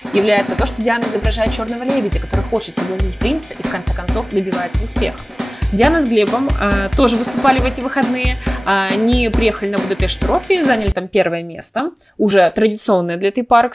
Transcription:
0.05 snare
0.15 snare, clap, tambourine
0.37 snare, tambourine
0.48 snare
0.59 kick, snare, ride
0.80 ride, tambourine
1.02 snare, clap, ride, tambourine
1.24 kick, ride, tambourine
1.46 kick, snare, ride, tambourine
1.68 ride, tambourine
1.89 snare, clap, ride, tambourine
2.12 kick, ride, tambourine
2.33 kick, snare, ride
2.55 ride, tambourine
2.77 snare, clap, ride, tambourine
2.99 kick, ride, tambourine
3.21 kick, snare, ride, tambourine
3.42 ride, tambourine
3.54 snare
3.64 snare, clap, ride, tambourine
3.87 kick, ride, tambourine
4.08 kick, snare, ride, tambourine
4.30 ride
4.52 snare, clap, ride, tambourine
4.74 kick, ride, tambourine
4.96 kick, snare, ride, tambourine
5.17 ride, tambourine
5.29 snare
5.39 snare, clap, ride, tambourine
5.62 kick, ride, tambourine
5.83 kick, snare, ride
6.05 ride, tambourine
6.27 snare, clap, ride, tambourine
6.49 kick, ride, tambourine
6.71 kick, snare, ride, tambourine
6.93 kick, ride, tambourine
7.05 snare
7.14 snare, clap, tambourine
7.26 snare
7.37 snare, tambourine
7.48 snare
7.59 kick, snare, ride
7.80 ride
8.02 snare, clap, ride, tambourine
8.24 kick, ride, tambourine
8.46 kick, snare, ride, tambourine
8.68 ride, tambourine
8.90 snare, clap, ride, tambourine
9.12 kick, ride, tambourine
9.33 kick, snare, ride, tambourine
9.56 ride
9.77 snare, clap, ride, tambourine
9.99 kick, ride, tambourine
10.21 kick, snare, ride, tambourine
10.43 ride, tambourine
10.55 snare
10.64 snare, clap, ride, tambourine
10.87 kick, ride, tambourine

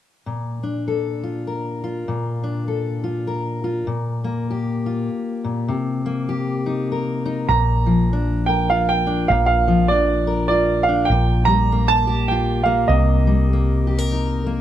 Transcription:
0.26 A#2
0.63 D4
0.88 A4
1.23 F4
1.47 A#4
1.84 F4
2.08 A#2
2.44 D4
2.68 A4
3.04 F4
3.27 A#4
3.64 F4
3.87 A#2
4.24 A#3
4.50 G4
4.86 F4
5.44 A#2
5.68 C3
6.06 A#3
6.29 G4
6.66 D#4
6.92 A#4
7.26 D#4
7.49 A#1 A#2 A#5
7.86 F3
8.13 D4
8.46 A#4 G5
8.70 F4 F5
8.89 G5
9.07 D4
9.28 A#1 A#2 F5
9.46 F5
9.68 F3
9.88 D4 D5
10.27 A#4
10.48 F4 D5
10.83 F5
10.89 D4
11.05 G5
11.10 A#1 A#2
11.45 G3 A#5
11.72 A#3
11.88 A5
12.07 G4
12.28 F4 G5
12.63 A#3 F5
12.88 C2 C3 D#5
13.27 G3
13.53 A#3
13.87 G4
13.98 A#4
14.12 D#4
14.46 A#3

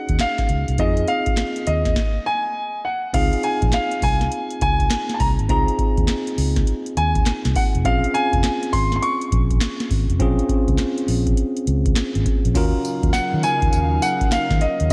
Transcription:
Already playing: C#4 D#4 F#4 G#4 F#5
0.09 D#2, kick, closed hi-hat
0.19 F5, snare, clap, closed hi-hat
0.38 kick, snare, closed hi-hat
0.49 C#2, closed hi-hat
0.68 C2, closed hi-hat
0.78 F2 C4 D#4 F4 G#4 D#5, kick, closed hi-hat
0.97 closed hi-hat
1.08 F5, closed hi-hat
1.26 muted fingered electric bass stroke, kick, closed hi-hat
1.37 snare, clap, closed hi-hat
1.56 closed hi-hat
1.67 D#2 D#5, closed hi-hat
1.85 kick, snare, closed hi-hat
1.96 kick, snare
2.26 G#5
2.85 F#5
3.14 C#2 C4 D#4 F4 G#4 F5, kick, closed hi-hat, crash
3.33 closed hi-hat
3.43 G#5, closed hi-hat
3.62 A#1, kick, closed hi-hat
3.72 F5, snare, clap, closed hi-hat
3.91 closed hi-hat
4.02 C2 G#5, kick, open hi-hat
4.21 snare, closed hi-hat
4.32 closed hi-hat
4.50 closed hi-hat
4.61 C#2 G#5, kick, closed hi-hat
4.80 kick, closed hi-hat
4.90 snare, clap, closed hi-hat
5.09 snare, closed hi-hat
5.14 A5
5.20 C2 A#5, kick, open hi-hat
5.39 G#1, closed hi-hat
5.49 C#2 C4 D#4 F4 G#4 A#5, kick, closed hi-hat
5.68 closed hi-hat
5.79 kick, closed hi-hat
5.97 D#2, kick, closed hi-hat
6.08 snare, clap, closed hi-hat
6.27 closed hi-hat
6.38 C#2, open hi-hat
6.56 kick, snare, closed hi-hat
6.67 closed hi-hat
6.86 closed hi-hat
6.97 D#2 G#5, closed hi-hat
7.15 kick, closed hi-hat
7.26 muted fingered electric bass stroke, snare, clap, closed hi-hat
7.45 C2, snare, closed hi-hat
7.56 F#5, kick, open hi-hat
7.75 F1, closed hi-hat
7.85 A#1 C4 C#4 F4 G#4 F5, kick, closed hi-hat
8.04 closed hi-hat
8.14 G#5, closed hi-hat
8.33 F1, kick, closed hi-hat
8.44 snare, clap, closed hi-hat
8.63 closed hi-hat
8.73 G#1 C6, kick, open hi-hat
8.92 snare, closed hi-hat
8.96 C6
9.02 C#6, closed hi-hat
9.21 closed hi-hat
9.32 A#1, kick, closed hi-hat
9.51 kick, closed hi-hat
9.61 snare, clap, closed hi-hat
9.80 snare, closed hi-hat
9.91 G#1, kick, open hi-hat
10.10 F1, closed hi-hat
10.19 A#1 C4 C#4 F4 G#4, kick, closed hi-hat
10.39 closed hi-hat
10.49 kick, closed hi-hat
10.68 C#2, kick, closed hi-hat
10.78 snare, clap, closed hi-hat
10.98 closed hi-hat
11.08 A#1, open hi-hat
11.27 kick, closed hi-hat
11.37 closed hi-hat
11.57 closed hi-hat
11.67 C#2, closed hi-hat
11.86 kick, closed hi-hat
11.96 snare, clap, closed hi-hat
12.15 G#1, closed hi-hat
12.26 kick, closed hi-hat
12.45 A#1, closed hi-hat
12.55 D#2 C#3 F#3 C#4 D#4 F4 F#4 A#4 F5, kick, closed hi-hat, crash, tambourine
12.85 closed hi-hat, tambourine
13.03 D#2, kick, closed hi-hat
13.13 F#5, snare, clap, closed hi-hat, tambourine
13.34 D#3
13.43 G#5, closed hi-hat, tambourine
13.62 D#2, kick, closed hi-hat
13.73 D#2, closed hi-hat, tambourine
14.02 F#5, closed hi-hat, tambourine
14.21 kick, closed hi-hat
14.32 F5, snare, clap, closed hi-hat, tambourine
14.50 D#3, kick, snare
14.61 D#5, closed hi-hat
14.80 D#2, closed hi-hat

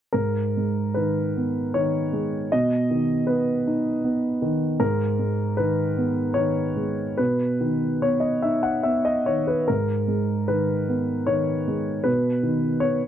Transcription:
0.13 G#2 A#4
0.57 G#3
0.94 D#3 B4
1.37 B3
1.74 D#3 C#5
2.13 G#3
2.52 B2 D#5
2.91 D#3
3.27 B3 B4
3.67 D#4
4.04 B3
4.42 D#3
4.80 G#2 A#4
5.19 G#3
5.57 D#3 B4
5.97 B3
6.34 D#3 C#5
6.76 G#3
7.17 B2 B4
7.61 D#3
8.02 B3 C#5
8.20 D#5
8.42 D#4 E5
8.63 F#5
8.83 B3 E5
9.05 D#5
9.26 D#3 C#5
9.47 B4
9.68 G#2 A#4
10.08 G#3
10.48 D#3 B4
10.88 B3
11.27 D#3 C#5
11.68 G#3
12.04 B2 B4
12.43 D#3
12.80 B3 C#5

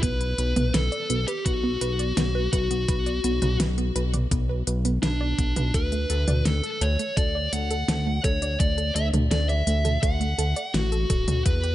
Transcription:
0.03 B1 B3 B4, kick, closed hi-hat
0.21 B4, closed hi-hat
0.38 B1 B4, closed hi-hat
0.56 B1 B3, closed hi-hat, mid tom
0.74 B1 A4 B4, snare, closed hi-hat
0.92 D5, closed hi-hat
1.10 B1 B3, closed hi-hat
1.28 G4 B4, closed hi-hat
1.46 B1 F#4 B4, kick, closed hi-hat
1.64 B3
1.81 B1 B4, closed hi-hat
1.99 D5, closed hi-hat
2.17 B1 B3, snare, closed hi-hat
2.35 B4
2.53 B1 F#4 B4, kick, closed hi-hat
2.71 B1 B3, closed hi-hat
2.88 B1 B4, kick, closed hi-hat
3.06 D5, closed hi-hat
3.24 B1 B3, closed hi-hat
3.42 B1 B4, closed hi-hat, mid tom
3.60 B1 B4, snare, closed hi-hat
3.78 B3, closed hi-hat
3.96 B1 B4, closed hi-hat
4.14 D5, closed hi-hat, mid tom
4.31 B1 B3, kick, closed hi-hat
4.49 B4
4.67 B1 B4, closed hi-hat
4.85 B3, closed hi-hat
5.03 B1 D4 B4, snare, closed hi-hat
5.21 D5
5.39 B1 B3, kick, closed hi-hat
5.56 B1 B4, closed hi-hat, mid tom
5.74 D2 A4 B4, kick, closed hi-hat
5.92 A3, closed hi-hat
6.10 D2 A4, closed hi-hat
6.28 D2 D5, closed hi-hat, mid tom
6.46 D2 A3 A4, snare, closed hi-hat
6.63 A4, closed hi-hat
6.81 D2 A4 C#5, closed hi-hat
6.99 A3, closed hi-hat
7.17 D2 A4 D5, kick, closed hi-hat
7.35 D5
7.53 D2 A3 F#5, closed hi-hat
7.71 A4, closed hi-hat
7.88 D2 A4, snare, closed hi-hat
8.07 A3
8.24 D2 A4 C#5, kick, closed hi-hat
8.42 D2 D5, closed hi-hat
8.60 D2 A3 D5, kick, closed hi-hat
8.78 A4, closed hi-hat
8.95 D2 A4 E5, closed hi-hat
9.13 D2 A3, closed hi-hat, mid tom
9.31 D2 A4 D5, snare, closed hi-hat
9.49 D5 E5, closed hi-hat
9.67 D2 A3, closed hi-hat
9.85 A4, closed hi-hat, mid tom
10.03 D2 A4 F#5, kick, closed hi-hat
10.21 A3, closed hi-hat
10.38 D2 A4, closed hi-hat
10.56 D5, closed hi-hat
10.74 A1 A3 F#4, snare, closed hi-hat
10.92 A4, closed hi-hat
11.10 D1 A4, kick, closed hi-hat
11.28 D2 A3, closed hi-hat, mid tom
11.46 E2 B3 B4, kick, closed hi-hat
11.63 G4, closed hi-hat

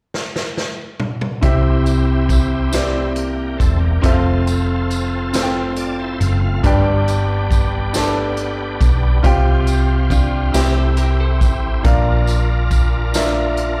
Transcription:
0.14 snare
0.36 snare
0.57 snare
1.00 mid tom
1.21 mid tom
1.41 C2 C3 C4 E4 G4 C5 E5, kick, closed hi-hat
1.86 closed hi-hat, tambourine
2.29 kick, closed hi-hat, tambourine
2.72 C4 E4 G4 C5 D5, snare, closed hi-hat, tambourine
3.15 A#3 G4, closed hi-hat
3.58 E1 C4 A4, kick, closed hi-hat, tambourine
3.79 A#3 G4
4.01 F1 C4 F4 G#4 A4 C5, kick, closed hi-hat
4.05 A4 E5
4.12 F5
4.47 closed hi-hat, tambourine
4.90 closed hi-hat, tambourine
5.33 C4 F4 A4 C5 F5, snare, closed hi-hat, tambourine
5.43 G5
5.76 F4 D5 A5, closed hi-hat
5.99 E4 C5
6.20 F#1 C4 A4 F5, closed hi-hat, tambourine
6.44 A3 F4
6.63 G1 G2 A3 D4 G4 B4 D5 G5, kick, closed hi-hat
6.71 B3
7.08 closed hi-hat, tambourine
7.51 kick, closed hi-hat, tambourine
7.93 D4 G4 A4 D5 A5, snare, closed hi-hat, tambourine
8.01 B4
8.37 closed hi-hat
8.81 B1, kick, closed hi-hat, tambourine
9.23 C2 C3 C4 F4 G4 C5 F5 G5, kick, closed hi-hat
9.67 closed hi-hat, tambourine
10.10 D4 F4, kick, closed hi-hat, tambourine
10.52 C2 C3 C4 E4 G4 C5 E5, snare, closed hi-hat, tambourine
10.57 G5
10.76 A4
10.97 G4 A#4, closed hi-hat
11.20 A4 C5
11.41 A1, kick, closed hi-hat, tambourine
11.83 A#1 A#2 D4 F4 A4 A#4 D5 F5, kick, closed hi-hat
11.91 A#4
12.27 closed hi-hat, tambourine
12.71 kick, closed hi-hat, tambourine
13.14 D4 F4 A#4 D5 E5, snare, closed hi-hat, tambourine
13.57 closed hi-hat

